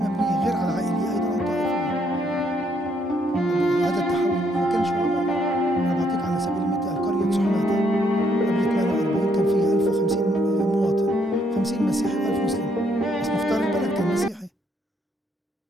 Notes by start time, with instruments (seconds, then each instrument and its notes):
Already playing: felt piano F3 C4 F4, cello G3
0.19 felt piano C4
0.43 felt piano F3, cello A3
0.67 felt piano D4
0.92 felt piano C4
1.16 felt piano F4
1.40 felt piano F3, cello D4
1.64 felt piano C4
1.88 felt piano F3, cello C4
2.13 felt piano D4, cello D4
2.38 felt piano C4
2.62 felt piano C4
2.86 felt piano C4
3.10 felt piano D4
3.34 felt piano F3, cello F4
3.58 felt piano D4
3.82 felt piano C4
4.07 felt piano F4
4.31 felt piano F3, cello F4
4.55 felt piano C4
4.79 felt piano F3
5.03 felt piano D4
5.28 felt piano C4, cello D4
5.51 cello C4, felt piano F4
5.76 felt piano F3
6.00 felt piano C4
6.23 felt piano F3
6.48 felt piano D4
6.72 felt piano C4
6.96 felt piano F4
7.20 felt piano G3, cello G3
7.44 cello A3, felt piano D#4
7.69 felt piano G3
7.93 felt piano G4
8.18 cello A#3, felt piano D#4
8.41 felt piano A#4
8.65 felt piano G3
8.90 felt piano D#4
9.14 felt piano G3
9.38 felt piano G4
9.62 felt piano D#4
9.86 felt piano A#4
10.11 felt piano G3
10.35 felt piano D#4
10.59 felt piano G3
10.83 felt piano G4
11.08 felt piano G3, cello A3
11.32 felt piano A#3, cello A#3
11.56 felt piano G3
11.80 felt piano D4
12.04 felt piano G3, cello C4
12.29 felt piano A#3
12.53 felt piano G3, cello A#3
12.77 felt piano A#3
13.01 felt piano G3, cello D4
13.25 felt piano D4, cello D4
13.50 felt piano G3
13.62 cello D#4
13.72 felt piano A#3, cello D4
13.81 cello C4
13.91 cello D4
13.98 felt piano G3, cello F4
14.22 felt piano A#3, cello G4